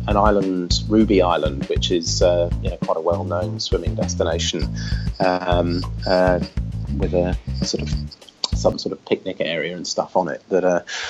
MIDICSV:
0, 0, Header, 1, 4, 480
1, 0, Start_track
1, 0, Tempo, 601805
1, 1768, Time_signature, 4, 2, 24, 8
1, 6958, End_track
2, 0, Start_track
2, 0, Title_t, "Fingered electric bass"
2, 0, Program_c, 0, 33
2, 88, Note_on_c, 0, 34, 93
2, 191, Note_off_c, 0, 34, 0
2, 565, Note_on_c, 0, 33, 88
2, 773, Note_off_c, 0, 33, 0
2, 804, Note_on_c, 0, 34, 94
2, 1013, Note_off_c, 0, 34, 0
2, 1163, Note_on_c, 0, 36, 88
2, 1269, Note_off_c, 0, 36, 0
2, 1408, Note_on_c, 0, 34, 84
2, 1511, Note_off_c, 0, 34, 0
2, 1649, Note_on_c, 0, 32, 85
2, 1752, Note_off_c, 0, 32, 0
2, 1765, Note_on_c, 0, 33, 100
2, 1973, Note_off_c, 0, 33, 0
2, 2007, Note_on_c, 0, 33, 98
2, 2111, Note_off_c, 0, 33, 0
2, 2483, Note_on_c, 0, 43, 86
2, 2692, Note_off_c, 0, 43, 0
2, 2729, Note_on_c, 0, 45, 107
2, 2832, Note_off_c, 0, 45, 0
2, 3087, Note_on_c, 0, 45, 92
2, 3191, Note_off_c, 0, 45, 0
2, 3214, Note_on_c, 0, 41, 90
2, 3418, Note_off_c, 0, 41, 0
2, 3449, Note_on_c, 0, 40, 77
2, 3552, Note_off_c, 0, 40, 0
2, 3685, Note_on_c, 0, 33, 112
2, 3893, Note_off_c, 0, 33, 0
2, 3925, Note_on_c, 0, 33, 86
2, 4029, Note_off_c, 0, 33, 0
2, 4403, Note_on_c, 0, 31, 100
2, 4652, Note_off_c, 0, 31, 0
2, 4652, Note_on_c, 0, 33, 100
2, 4857, Note_off_c, 0, 33, 0
2, 5005, Note_on_c, 0, 38, 82
2, 5109, Note_off_c, 0, 38, 0
2, 5241, Note_on_c, 0, 33, 79
2, 5347, Note_off_c, 0, 33, 0
2, 5370, Note_on_c, 0, 33, 89
2, 5472, Note_off_c, 0, 33, 0
2, 5486, Note_on_c, 0, 37, 86
2, 5590, Note_off_c, 0, 37, 0
2, 5605, Note_on_c, 0, 38, 110
2, 5812, Note_off_c, 0, 38, 0
2, 5961, Note_on_c, 0, 36, 93
2, 6066, Note_off_c, 0, 36, 0
2, 6207, Note_on_c, 0, 38, 92
2, 6413, Note_off_c, 0, 38, 0
2, 6805, Note_on_c, 0, 33, 98
2, 6958, Note_off_c, 0, 33, 0
2, 6958, End_track
3, 0, Start_track
3, 0, Title_t, "Muted fingered electric bass strokes"
3, 2970, Note_on_c, 9, 29, 44
3, 3050, Note_off_c, 9, 29, 0
3, 6958, End_track
4, 0, Start_track
4, 0, Title_t, "Drums"
4, 86, Note_on_c, 9, 36, 86
4, 88, Note_on_c, 9, 42, 78
4, 166, Note_off_c, 9, 36, 0
4, 168, Note_off_c, 9, 42, 0
4, 205, Note_on_c, 9, 38, 44
4, 205, Note_on_c, 9, 42, 52
4, 207, Note_on_c, 9, 36, 112
4, 285, Note_off_c, 9, 38, 0
4, 285, Note_off_c, 9, 42, 0
4, 287, Note_off_c, 9, 36, 0
4, 326, Note_on_c, 9, 38, 96
4, 405, Note_off_c, 9, 38, 0
4, 447, Note_on_c, 9, 42, 36
4, 527, Note_off_c, 9, 42, 0
4, 563, Note_on_c, 9, 36, 108
4, 565, Note_on_c, 9, 42, 79
4, 642, Note_off_c, 9, 36, 0
4, 645, Note_off_c, 9, 42, 0
4, 685, Note_on_c, 9, 42, 45
4, 765, Note_off_c, 9, 42, 0
4, 799, Note_on_c, 9, 42, 99
4, 879, Note_off_c, 9, 42, 0
4, 925, Note_on_c, 9, 38, 36
4, 925, Note_on_c, 9, 42, 36
4, 1004, Note_off_c, 9, 38, 0
4, 1005, Note_off_c, 9, 42, 0
4, 1038, Note_on_c, 9, 46, 92
4, 1118, Note_off_c, 9, 46, 0
4, 1160, Note_on_c, 9, 42, 56
4, 1162, Note_on_c, 9, 38, 37
4, 1163, Note_on_c, 9, 36, 101
4, 1240, Note_off_c, 9, 42, 0
4, 1242, Note_off_c, 9, 36, 0
4, 1242, Note_off_c, 9, 38, 0
4, 1286, Note_on_c, 9, 38, 97
4, 1366, Note_off_c, 9, 38, 0
4, 1406, Note_on_c, 9, 36, 111
4, 1406, Note_on_c, 9, 42, 38
4, 1485, Note_off_c, 9, 36, 0
4, 1486, Note_off_c, 9, 42, 0
4, 1525, Note_on_c, 9, 42, 91
4, 1605, Note_off_c, 9, 42, 0
4, 1650, Note_on_c, 9, 42, 61
4, 1652, Note_on_c, 9, 38, 40
4, 1730, Note_off_c, 9, 42, 0
4, 1732, Note_off_c, 9, 38, 0
4, 1766, Note_on_c, 9, 36, 93
4, 1767, Note_on_c, 9, 42, 89
4, 1846, Note_off_c, 9, 36, 0
4, 1846, Note_off_c, 9, 42, 0
4, 2005, Note_on_c, 9, 36, 84
4, 2012, Note_on_c, 9, 42, 76
4, 2085, Note_off_c, 9, 36, 0
4, 2092, Note_off_c, 9, 42, 0
4, 2128, Note_on_c, 9, 36, 105
4, 2131, Note_on_c, 9, 38, 40
4, 2132, Note_on_c, 9, 42, 56
4, 2208, Note_off_c, 9, 36, 0
4, 2211, Note_off_c, 9, 38, 0
4, 2212, Note_off_c, 9, 42, 0
4, 2251, Note_on_c, 9, 38, 106
4, 2330, Note_off_c, 9, 38, 0
4, 2373, Note_on_c, 9, 42, 33
4, 2453, Note_off_c, 9, 42, 0
4, 2496, Note_on_c, 9, 38, 36
4, 2497, Note_on_c, 9, 42, 85
4, 2576, Note_off_c, 9, 38, 0
4, 2577, Note_off_c, 9, 42, 0
4, 2608, Note_on_c, 9, 42, 47
4, 2688, Note_off_c, 9, 42, 0
4, 2726, Note_on_c, 9, 42, 98
4, 2805, Note_off_c, 9, 42, 0
4, 2846, Note_on_c, 9, 42, 34
4, 2926, Note_off_c, 9, 42, 0
4, 2963, Note_on_c, 9, 46, 91
4, 2967, Note_on_c, 9, 36, 87
4, 3043, Note_off_c, 9, 46, 0
4, 3046, Note_off_c, 9, 36, 0
4, 3082, Note_on_c, 9, 42, 54
4, 3084, Note_on_c, 9, 36, 105
4, 3084, Note_on_c, 9, 38, 37
4, 3162, Note_off_c, 9, 42, 0
4, 3164, Note_off_c, 9, 36, 0
4, 3164, Note_off_c, 9, 38, 0
4, 3201, Note_on_c, 9, 38, 108
4, 3281, Note_off_c, 9, 38, 0
4, 3326, Note_on_c, 9, 42, 38
4, 3405, Note_off_c, 9, 42, 0
4, 3442, Note_on_c, 9, 42, 89
4, 3522, Note_off_c, 9, 42, 0
4, 3557, Note_on_c, 9, 42, 59
4, 3636, Note_off_c, 9, 42, 0
4, 3681, Note_on_c, 9, 42, 81
4, 3686, Note_on_c, 9, 36, 101
4, 3761, Note_off_c, 9, 42, 0
4, 3765, Note_off_c, 9, 36, 0
4, 3807, Note_on_c, 9, 42, 34
4, 3887, Note_off_c, 9, 42, 0
4, 3922, Note_on_c, 9, 42, 74
4, 3923, Note_on_c, 9, 36, 86
4, 4002, Note_off_c, 9, 42, 0
4, 4003, Note_off_c, 9, 36, 0
4, 4036, Note_on_c, 9, 38, 40
4, 4036, Note_on_c, 9, 42, 56
4, 4045, Note_on_c, 9, 36, 103
4, 4115, Note_off_c, 9, 38, 0
4, 4116, Note_off_c, 9, 42, 0
4, 4125, Note_off_c, 9, 36, 0
4, 4162, Note_on_c, 9, 38, 104
4, 4242, Note_off_c, 9, 38, 0
4, 4398, Note_on_c, 9, 42, 77
4, 4402, Note_on_c, 9, 36, 94
4, 4478, Note_off_c, 9, 42, 0
4, 4482, Note_off_c, 9, 36, 0
4, 4524, Note_on_c, 9, 42, 49
4, 4604, Note_off_c, 9, 42, 0
4, 4643, Note_on_c, 9, 42, 105
4, 4722, Note_off_c, 9, 42, 0
4, 4768, Note_on_c, 9, 38, 38
4, 4768, Note_on_c, 9, 42, 34
4, 4847, Note_off_c, 9, 38, 0
4, 4848, Note_off_c, 9, 42, 0
4, 4888, Note_on_c, 9, 46, 103
4, 4968, Note_off_c, 9, 46, 0
4, 5002, Note_on_c, 9, 42, 54
4, 5004, Note_on_c, 9, 36, 91
4, 5004, Note_on_c, 9, 38, 37
4, 5082, Note_off_c, 9, 42, 0
4, 5084, Note_off_c, 9, 36, 0
4, 5084, Note_off_c, 9, 38, 0
4, 5116, Note_on_c, 9, 38, 105
4, 5196, Note_off_c, 9, 38, 0
4, 5237, Note_on_c, 9, 42, 42
4, 5242, Note_on_c, 9, 36, 113
4, 5317, Note_off_c, 9, 42, 0
4, 5322, Note_off_c, 9, 36, 0
4, 5360, Note_on_c, 9, 42, 86
4, 5439, Note_off_c, 9, 42, 0
4, 5481, Note_on_c, 9, 42, 59
4, 5483, Note_on_c, 9, 38, 41
4, 5560, Note_off_c, 9, 42, 0
4, 5563, Note_off_c, 9, 38, 0
4, 5600, Note_on_c, 9, 49, 83
4, 5603, Note_on_c, 9, 36, 97
4, 5680, Note_off_c, 9, 49, 0
4, 5683, Note_off_c, 9, 36, 0
4, 5842, Note_on_c, 9, 36, 89
4, 5844, Note_on_c, 9, 42, 79
4, 5922, Note_off_c, 9, 36, 0
4, 5924, Note_off_c, 9, 42, 0
4, 5967, Note_on_c, 9, 38, 43
4, 5967, Note_on_c, 9, 42, 59
4, 6046, Note_off_c, 9, 38, 0
4, 6047, Note_off_c, 9, 42, 0
4, 6078, Note_on_c, 9, 38, 102
4, 6158, Note_off_c, 9, 38, 0
4, 6201, Note_on_c, 9, 42, 36
4, 6281, Note_off_c, 9, 42, 0
4, 6320, Note_on_c, 9, 36, 90
4, 6320, Note_on_c, 9, 38, 37
4, 6321, Note_on_c, 9, 42, 77
4, 6399, Note_off_c, 9, 36, 0
4, 6399, Note_off_c, 9, 38, 0
4, 6400, Note_off_c, 9, 42, 0
4, 6439, Note_on_c, 9, 42, 50
4, 6519, Note_off_c, 9, 42, 0
4, 6553, Note_on_c, 9, 42, 109
4, 6633, Note_off_c, 9, 42, 0
4, 6675, Note_on_c, 9, 42, 33
4, 6755, Note_off_c, 9, 42, 0
4, 6795, Note_on_c, 9, 42, 92
4, 6801, Note_on_c, 9, 36, 98
4, 6875, Note_off_c, 9, 42, 0
4, 6881, Note_off_c, 9, 36, 0
4, 6919, Note_on_c, 9, 42, 52
4, 6921, Note_on_c, 9, 38, 37
4, 6958, Note_off_c, 9, 38, 0
4, 6958, Note_off_c, 9, 42, 0
4, 6958, End_track
0, 0, End_of_file